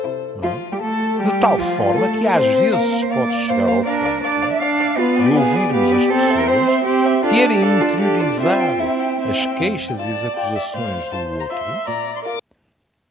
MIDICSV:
0, 0, Header, 1, 5, 480
1, 0, Start_track
1, 0, Key_signature, -1, "major"
1, 0, Tempo, 384615
1, 545, Time_signature, 3, 2, 24, 8
1, 3413, Tempo, 375469
1, 9173, Tempo, 392157
1, 12053, Tempo, 379027
1, 15602, End_track
2, 0, Start_track
2, 0, Title_t, "Violin"
2, 0, Program_c, 0, 40
2, 0, Note_on_c, 0, 72, 46
2, 309, Note_off_c, 0, 72, 0
2, 539, Note_on_c, 0, 65, 58
2, 905, Note_on_c, 0, 67, 46
2, 924, Note_off_c, 0, 65, 0
2, 1011, Note_off_c, 0, 67, 0
2, 1018, Note_on_c, 0, 69, 62
2, 1488, Note_off_c, 0, 69, 0
2, 1499, Note_on_c, 0, 67, 57
2, 1978, Note_on_c, 0, 65, 59
2, 1996, Note_off_c, 0, 67, 0
2, 2459, Note_on_c, 0, 69, 62
2, 2477, Note_off_c, 0, 65, 0
2, 2819, Note_on_c, 0, 70, 52
2, 2838, Note_off_c, 0, 69, 0
2, 2921, Note_off_c, 0, 70, 0
2, 2928, Note_on_c, 0, 72, 59
2, 3394, Note_off_c, 0, 72, 0
2, 3402, Note_on_c, 0, 77, 48
2, 3500, Note_off_c, 0, 77, 0
2, 3662, Note_on_c, 0, 77, 42
2, 3756, Note_off_c, 0, 77, 0
2, 3894, Note_on_c, 0, 77, 49
2, 3990, Note_off_c, 0, 77, 0
2, 4132, Note_on_c, 0, 77, 47
2, 4228, Note_off_c, 0, 77, 0
2, 4384, Note_on_c, 0, 77, 46
2, 4478, Note_off_c, 0, 77, 0
2, 4613, Note_on_c, 0, 77, 46
2, 4709, Note_off_c, 0, 77, 0
2, 4858, Note_on_c, 0, 77, 54
2, 4954, Note_off_c, 0, 77, 0
2, 5097, Note_on_c, 0, 77, 45
2, 5193, Note_off_c, 0, 77, 0
2, 5332, Note_on_c, 0, 77, 56
2, 5430, Note_off_c, 0, 77, 0
2, 5566, Note_on_c, 0, 77, 53
2, 5664, Note_off_c, 0, 77, 0
2, 5814, Note_on_c, 0, 77, 54
2, 5910, Note_off_c, 0, 77, 0
2, 6048, Note_on_c, 0, 77, 50
2, 6144, Note_off_c, 0, 77, 0
2, 6291, Note_on_c, 0, 77, 57
2, 6517, Note_on_c, 0, 80, 53
2, 6536, Note_off_c, 0, 77, 0
2, 6766, Note_on_c, 0, 77, 59
2, 6785, Note_off_c, 0, 80, 0
2, 7003, Note_on_c, 0, 80, 59
2, 7022, Note_off_c, 0, 77, 0
2, 7243, Note_off_c, 0, 80, 0
2, 7252, Note_on_c, 0, 77, 53
2, 7482, Note_on_c, 0, 80, 56
2, 7501, Note_off_c, 0, 77, 0
2, 7705, Note_off_c, 0, 80, 0
2, 7713, Note_on_c, 0, 79, 64
2, 7957, Note_on_c, 0, 84, 58
2, 7976, Note_off_c, 0, 79, 0
2, 8209, Note_on_c, 0, 79, 67
2, 8229, Note_off_c, 0, 84, 0
2, 8448, Note_on_c, 0, 84, 60
2, 8467, Note_off_c, 0, 79, 0
2, 8690, Note_off_c, 0, 84, 0
2, 8701, Note_on_c, 0, 79, 58
2, 8946, Note_on_c, 0, 84, 52
2, 8965, Note_off_c, 0, 79, 0
2, 9176, Note_off_c, 0, 84, 0
2, 9184, Note_on_c, 0, 77, 66
2, 9418, Note_on_c, 0, 81, 55
2, 9437, Note_off_c, 0, 77, 0
2, 9638, Note_on_c, 0, 77, 61
2, 9656, Note_off_c, 0, 81, 0
2, 9879, Note_on_c, 0, 81, 53
2, 9897, Note_off_c, 0, 77, 0
2, 10086, Note_off_c, 0, 81, 0
2, 10094, Note_on_c, 0, 77, 49
2, 10340, Note_on_c, 0, 81, 45
2, 10359, Note_off_c, 0, 77, 0
2, 10589, Note_off_c, 0, 81, 0
2, 10600, Note_on_c, 0, 79, 52
2, 10839, Note_on_c, 0, 76, 45
2, 10857, Note_off_c, 0, 79, 0
2, 11080, Note_on_c, 0, 79, 51
2, 11098, Note_off_c, 0, 76, 0
2, 11331, Note_on_c, 0, 76, 44
2, 11349, Note_off_c, 0, 79, 0
2, 11548, Note_off_c, 0, 76, 0
2, 11555, Note_on_c, 0, 79, 43
2, 11815, Note_on_c, 0, 76, 40
2, 11833, Note_off_c, 0, 79, 0
2, 12043, Note_off_c, 0, 76, 0
2, 12051, Note_on_c, 0, 77, 53
2, 12152, Note_off_c, 0, 77, 0
2, 12413, Note_on_c, 0, 79, 45
2, 12463, Note_off_c, 0, 79, 0
2, 12539, Note_on_c, 0, 81, 58
2, 13014, Note_off_c, 0, 81, 0
2, 13028, Note_on_c, 0, 79, 51
2, 13262, Note_off_c, 0, 79, 0
2, 13273, Note_on_c, 0, 76, 45
2, 13367, Note_off_c, 0, 76, 0
2, 13513, Note_on_c, 0, 77, 52
2, 13978, Note_off_c, 0, 77, 0
2, 13988, Note_on_c, 0, 81, 54
2, 14090, Note_off_c, 0, 81, 0
2, 14340, Note_on_c, 0, 82, 52
2, 14389, Note_off_c, 0, 82, 0
2, 14468, Note_on_c, 0, 84, 51
2, 14934, Note_off_c, 0, 84, 0
2, 14942, Note_on_c, 0, 82, 57
2, 15291, Note_off_c, 0, 82, 0
2, 15305, Note_on_c, 0, 84, 46
2, 15351, Note_off_c, 0, 84, 0
2, 15430, Note_on_c, 0, 86, 64
2, 15602, Note_off_c, 0, 86, 0
2, 15602, End_track
3, 0, Start_track
3, 0, Title_t, "Violin"
3, 0, Program_c, 1, 40
3, 50, Note_on_c, 1, 64, 39
3, 419, Note_off_c, 1, 64, 0
3, 531, Note_on_c, 1, 65, 55
3, 631, Note_off_c, 1, 65, 0
3, 902, Note_on_c, 1, 67, 51
3, 1012, Note_off_c, 1, 67, 0
3, 1020, Note_on_c, 1, 69, 55
3, 1503, Note_on_c, 1, 67, 57
3, 1522, Note_off_c, 1, 69, 0
3, 1975, Note_off_c, 1, 67, 0
3, 1983, Note_on_c, 1, 65, 56
3, 2463, Note_on_c, 1, 69, 57
3, 2482, Note_off_c, 1, 65, 0
3, 2799, Note_off_c, 1, 69, 0
3, 2806, Note_on_c, 1, 70, 51
3, 2856, Note_off_c, 1, 70, 0
3, 2933, Note_on_c, 1, 72, 66
3, 3403, Note_off_c, 1, 72, 0
3, 3409, Note_on_c, 1, 77, 47
3, 3507, Note_off_c, 1, 77, 0
3, 3644, Note_on_c, 1, 77, 43
3, 3742, Note_off_c, 1, 77, 0
3, 3881, Note_on_c, 1, 77, 47
3, 3979, Note_off_c, 1, 77, 0
3, 4129, Note_on_c, 1, 77, 44
3, 4226, Note_off_c, 1, 77, 0
3, 4366, Note_on_c, 1, 77, 49
3, 4463, Note_off_c, 1, 77, 0
3, 4609, Note_on_c, 1, 77, 42
3, 4706, Note_off_c, 1, 77, 0
3, 4842, Note_on_c, 1, 74, 50
3, 4941, Note_off_c, 1, 74, 0
3, 5084, Note_on_c, 1, 74, 49
3, 5183, Note_off_c, 1, 74, 0
3, 5333, Note_on_c, 1, 74, 53
3, 5431, Note_off_c, 1, 74, 0
3, 5574, Note_on_c, 1, 74, 52
3, 5671, Note_off_c, 1, 74, 0
3, 5811, Note_on_c, 1, 74, 58
3, 5907, Note_off_c, 1, 74, 0
3, 6053, Note_on_c, 1, 74, 48
3, 6148, Note_off_c, 1, 74, 0
3, 6305, Note_on_c, 1, 71, 53
3, 6550, Note_on_c, 1, 74, 53
3, 6569, Note_off_c, 1, 71, 0
3, 6772, Note_on_c, 1, 71, 56
3, 6791, Note_off_c, 1, 74, 0
3, 7018, Note_on_c, 1, 74, 55
3, 7037, Note_off_c, 1, 71, 0
3, 7242, Note_off_c, 1, 74, 0
3, 7250, Note_on_c, 1, 71, 58
3, 7485, Note_on_c, 1, 74, 52
3, 7504, Note_off_c, 1, 71, 0
3, 7718, Note_off_c, 1, 74, 0
3, 7725, Note_on_c, 1, 72, 62
3, 7969, Note_on_c, 1, 76, 57
3, 7988, Note_off_c, 1, 72, 0
3, 8201, Note_on_c, 1, 72, 55
3, 8221, Note_off_c, 1, 76, 0
3, 8455, Note_on_c, 1, 76, 56
3, 8474, Note_off_c, 1, 72, 0
3, 8683, Note_off_c, 1, 76, 0
3, 8691, Note_on_c, 1, 72, 60
3, 8933, Note_on_c, 1, 76, 55
3, 8952, Note_off_c, 1, 72, 0
3, 9175, Note_off_c, 1, 76, 0
3, 9185, Note_on_c, 1, 69, 64
3, 9430, Note_on_c, 1, 74, 56
3, 9449, Note_off_c, 1, 69, 0
3, 9654, Note_on_c, 1, 69, 53
3, 9672, Note_off_c, 1, 74, 0
3, 9891, Note_on_c, 1, 74, 49
3, 9909, Note_off_c, 1, 69, 0
3, 10114, Note_off_c, 1, 74, 0
3, 10121, Note_on_c, 1, 69, 55
3, 10361, Note_on_c, 1, 74, 49
3, 10379, Note_off_c, 1, 69, 0
3, 10585, Note_off_c, 1, 74, 0
3, 10592, Note_on_c, 1, 76, 51
3, 10840, Note_on_c, 1, 79, 45
3, 10858, Note_off_c, 1, 76, 0
3, 11078, Note_on_c, 1, 76, 45
3, 11096, Note_off_c, 1, 79, 0
3, 11328, Note_on_c, 1, 79, 43
3, 11347, Note_off_c, 1, 76, 0
3, 11567, Note_off_c, 1, 79, 0
3, 11574, Note_on_c, 1, 76, 44
3, 11816, Note_on_c, 1, 79, 40
3, 11834, Note_off_c, 1, 76, 0
3, 12056, Note_off_c, 1, 79, 0
3, 12552, Note_on_c, 1, 65, 32
3, 12654, Note_off_c, 1, 65, 0
3, 13030, Note_on_c, 1, 65, 36
3, 13132, Note_off_c, 1, 65, 0
3, 13993, Note_on_c, 1, 65, 34
3, 14094, Note_off_c, 1, 65, 0
3, 14474, Note_on_c, 1, 65, 36
3, 14575, Note_off_c, 1, 65, 0
3, 15421, Note_on_c, 1, 65, 35
3, 15522, Note_off_c, 1, 65, 0
3, 15602, End_track
4, 0, Start_track
4, 0, Title_t, "Cello"
4, 0, Program_c, 2, 42
4, 52, Note_on_c, 2, 48, 42
4, 442, Note_off_c, 2, 48, 0
4, 539, Note_on_c, 2, 65, 60
4, 638, Note_off_c, 2, 65, 0
4, 903, Note_on_c, 2, 67, 52
4, 951, Note_off_c, 2, 67, 0
4, 1029, Note_on_c, 2, 69, 60
4, 1490, Note_off_c, 2, 69, 0
4, 1497, Note_on_c, 2, 67, 61
4, 1978, Note_on_c, 2, 65, 62
4, 1997, Note_off_c, 2, 67, 0
4, 2440, Note_off_c, 2, 65, 0
4, 2448, Note_on_c, 2, 69, 61
4, 2796, Note_off_c, 2, 69, 0
4, 2803, Note_on_c, 2, 70, 59
4, 2927, Note_on_c, 2, 72, 64
4, 2946, Note_off_c, 2, 70, 0
4, 3410, Note_on_c, 2, 70, 69
4, 3429, Note_off_c, 2, 72, 0
4, 3776, Note_on_c, 2, 72, 64
4, 3795, Note_off_c, 2, 70, 0
4, 3899, Note_on_c, 2, 74, 72
4, 3918, Note_off_c, 2, 72, 0
4, 4381, Note_on_c, 2, 72, 70
4, 4400, Note_off_c, 2, 74, 0
4, 4844, Note_off_c, 2, 72, 0
4, 4851, Note_on_c, 2, 70, 78
4, 5326, Note_off_c, 2, 70, 0
4, 5331, Note_on_c, 2, 74, 80
4, 5689, Note_off_c, 2, 74, 0
4, 5694, Note_on_c, 2, 76, 79
4, 5807, Note_on_c, 2, 77, 86
4, 5826, Note_off_c, 2, 76, 0
4, 6281, Note_on_c, 2, 65, 78
4, 6300, Note_off_c, 2, 77, 0
4, 6638, Note_on_c, 2, 67, 76
4, 6657, Note_off_c, 2, 65, 0
4, 6746, Note_off_c, 2, 67, 0
4, 6754, Note_on_c, 2, 68, 87
4, 7228, Note_off_c, 2, 68, 0
4, 7237, Note_on_c, 2, 67, 85
4, 7714, Note_on_c, 2, 69, 91
4, 7733, Note_off_c, 2, 67, 0
4, 8084, Note_on_c, 2, 70, 81
4, 8103, Note_off_c, 2, 69, 0
4, 8192, Note_on_c, 2, 72, 89
4, 8212, Note_off_c, 2, 70, 0
4, 8664, Note_off_c, 2, 72, 0
4, 8671, Note_on_c, 2, 67, 82
4, 9157, Note_off_c, 2, 67, 0
4, 9163, Note_on_c, 2, 65, 84
4, 9262, Note_off_c, 2, 65, 0
4, 9525, Note_on_c, 2, 67, 73
4, 9638, Note_on_c, 2, 69, 83
4, 9657, Note_off_c, 2, 67, 0
4, 9873, Note_on_c, 2, 65, 75
4, 9891, Note_off_c, 2, 69, 0
4, 10098, Note_off_c, 2, 65, 0
4, 10105, Note_on_c, 2, 67, 70
4, 10332, Note_off_c, 2, 67, 0
4, 10339, Note_on_c, 2, 65, 69
4, 10437, Note_off_c, 2, 65, 0
4, 10592, Note_on_c, 2, 65, 75
4, 11076, Note_on_c, 2, 64, 58
4, 11095, Note_off_c, 2, 65, 0
4, 11810, Note_off_c, 2, 64, 0
4, 12056, Note_on_c, 2, 41, 45
4, 12441, Note_off_c, 2, 41, 0
4, 13507, Note_on_c, 2, 45, 50
4, 13884, Note_off_c, 2, 45, 0
4, 14947, Note_on_c, 2, 46, 51
4, 15320, Note_off_c, 2, 46, 0
4, 15602, End_track
5, 0, Start_track
5, 0, Title_t, "Viola"
5, 0, Program_c, 3, 41
5, 0, Note_on_c, 3, 69, 45
5, 298, Note_off_c, 3, 69, 0
5, 543, Note_on_c, 3, 53, 53
5, 643, Note_off_c, 3, 53, 0
5, 900, Note_on_c, 3, 55, 50
5, 949, Note_off_c, 3, 55, 0
5, 1020, Note_on_c, 3, 57, 58
5, 1486, Note_on_c, 3, 55, 61
5, 1505, Note_off_c, 3, 57, 0
5, 1964, Note_off_c, 3, 55, 0
5, 1972, Note_on_c, 3, 53, 59
5, 2456, Note_on_c, 3, 57, 54
5, 2474, Note_off_c, 3, 53, 0
5, 2813, Note_on_c, 3, 58, 57
5, 2832, Note_off_c, 3, 57, 0
5, 2947, Note_on_c, 3, 60, 66
5, 2965, Note_off_c, 3, 58, 0
5, 3411, Note_off_c, 3, 60, 0
5, 3419, Note_on_c, 3, 58, 54
5, 3841, Note_off_c, 3, 58, 0
5, 3898, Note_on_c, 3, 58, 55
5, 4318, Note_off_c, 3, 58, 0
5, 4370, Note_on_c, 3, 58, 64
5, 4795, Note_off_c, 3, 58, 0
5, 4863, Note_on_c, 3, 62, 63
5, 5284, Note_off_c, 3, 62, 0
5, 5336, Note_on_c, 3, 62, 61
5, 5762, Note_off_c, 3, 62, 0
5, 5827, Note_on_c, 3, 62, 72
5, 6240, Note_off_c, 3, 62, 0
5, 6296, Note_on_c, 3, 59, 74
5, 6711, Note_off_c, 3, 59, 0
5, 6773, Note_on_c, 3, 59, 71
5, 7191, Note_off_c, 3, 59, 0
5, 7245, Note_on_c, 3, 59, 76
5, 7665, Note_off_c, 3, 59, 0
5, 7720, Note_on_c, 3, 60, 75
5, 8146, Note_off_c, 3, 60, 0
5, 8201, Note_on_c, 3, 60, 70
5, 8630, Note_off_c, 3, 60, 0
5, 8683, Note_on_c, 3, 60, 78
5, 9115, Note_off_c, 3, 60, 0
5, 9173, Note_on_c, 3, 62, 71
5, 9586, Note_off_c, 3, 62, 0
5, 9643, Note_on_c, 3, 62, 68
5, 10057, Note_off_c, 3, 62, 0
5, 10118, Note_on_c, 3, 62, 66
5, 10539, Note_off_c, 3, 62, 0
5, 10594, Note_on_c, 3, 60, 57
5, 11027, Note_off_c, 3, 60, 0
5, 11090, Note_on_c, 3, 60, 55
5, 11516, Note_off_c, 3, 60, 0
5, 11572, Note_on_c, 3, 60, 58
5, 12000, Note_off_c, 3, 60, 0
5, 12539, Note_on_c, 3, 74, 51
5, 13500, Note_on_c, 3, 72, 42
5, 13519, Note_off_c, 3, 74, 0
5, 14464, Note_on_c, 3, 76, 53
5, 14483, Note_off_c, 3, 72, 0
5, 14941, Note_on_c, 3, 74, 41
5, 14960, Note_off_c, 3, 76, 0
5, 15409, Note_off_c, 3, 74, 0
5, 15417, Note_on_c, 3, 70, 42
5, 15602, Note_off_c, 3, 70, 0
5, 15602, End_track
0, 0, End_of_file